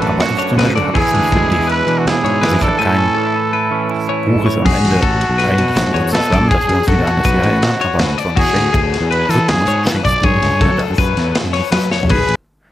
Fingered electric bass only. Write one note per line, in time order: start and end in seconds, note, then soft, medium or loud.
0.01 0.16 A1 medium
0.56 0.71 D2 medium
0.95 1.02 E2 loud
1.13 1.27 D2 medium
1.31 1.53 D2 medium
1.59 1.80 E2 medium
1.86 2.07 E3 medium
2.05 2.12 E2 medium
2.23 2.44 G#2 medium
2.43 2.50 E3 medium
2.61 2.68 A#1 medium
4.65 4.72 B1 loud
4.83 4.98 A1 medium
5.02 5.24 A1 medium
5.29 5.51 B1 medium
5.58 5.77 B2 medium
5.76 5.83 B1 loud
5.94 6.14 E2 medium
6.12 6.20 B2 loud
6.32 6.47 F#2 medium
6.69 6.77 F#2 medium
6.87 6.95 F#2 medium
6.98 7.05 B2 loud
7.17 7.24 B1 medium
7.25 7.39 B1 medium
7.44 7.58 A1 loud
7.98 8.13 D2 medium
8.37 8.44 E2 loud
8.55 8.70 D2 medium
8.74 8.96 D2 medium
9.00 9.23 E2 medium
9.29 9.50 E3 medium
9.49 9.56 E2 medium
9.67 9.87 G#2 medium
9.85 9.93 E3 medium
10.05 10.12 B1 medium
10.24 10.38 F#2 loud
10.42 10.49 C#2 medium
10.60 10.68 C#2 medium
10.71 10.78 F#3 medium
10.90 10.97 F#2 medium
10.98 11.13 F#2 loud
11.17 11.32 E2 loud
11.72 11.87 F#3 medium
12.10 12.18 B1 medium
12.29 12.36 A1 medium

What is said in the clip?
Aber ich zum Beispiel habe das nicht für dich. Also ich habe keinen, das Buch ist am Ende eigentlich für uns zusammen, dass wir uns wieder an das Jahr erinnern, aber vom Schenkrhythmus schenkst du mir das und nicht ich dir.